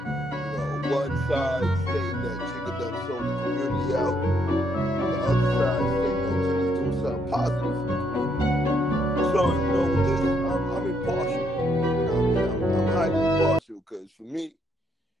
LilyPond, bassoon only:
\new Staff \with { instrumentName = "Bassoon" } { \clef bass \time 2/4 \key b \minor \tempo 4 = 115 r2 | r2 | r2 | fis2~ |
fis2 | fis4 g4 | fis2~ | fis2 |
fis2 | g8 r8 fis4~ | fis4 cis'4 | \key e \minor b4 a8 g8 |
fis4 e'4 | }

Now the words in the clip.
You know, one side stating that Jigga done sold the community out, the other side saying that Jigga's doing something positive for the community. So, you know, with this, I'm I'm impartial. You know, I mean, I'm I'm highly impartial because for me,